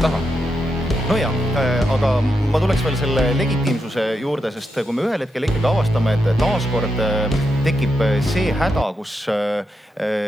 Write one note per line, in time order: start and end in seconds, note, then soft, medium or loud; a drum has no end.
0.00 0.86 E1 medium
0.00 0.89 E2 loud
0.00 snare loud
0.90 1.77 B0 loud
0.90 1.81 B1 loud
0.90 kick loud
0.90 open hi-hat medium
1.81 2.69 G#1 medium
1.81 2.72 G#2 loud
1.81 kick loud
1.81 crash loud
2.73 3.16 B1 medium
2.73 3.18 B2 loud
2.73 kick loud
2.73 open hi-hat medium
3.19 3.61 C#2 loud
3.19 3.64 C#3 loud
3.19 kick loud
3.64 snare loud
3.64 open hi-hat medium
4.57 open hi-hat medium
5.48 6.36 A1 loud
5.48 6.39 A2 loud
5.48 kick loud
5.48 open hi-hat medium
6.39 7.27 B1 loud
6.39 7.32 B2 loud
6.39 kick loud
6.39 open hi-hat medium
7.31 8.19 C#2 medium
7.31 8.22 C#3 loud
7.31 kick loud
7.31 snare loud
7.31 open hi-hat medium
8.24 8.82 G#1 loud
8.24 8.82 G#2 loud
8.24 snare medium
8.46 high tom medium
8.70 mid tom medium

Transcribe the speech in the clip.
taha no ja, äh, aga ma tuleks veel selle legitiimsuse juurde, sest kui me ühel hetkel ikkagi avastame, et taaskord äh, tekib see häda, kus äh,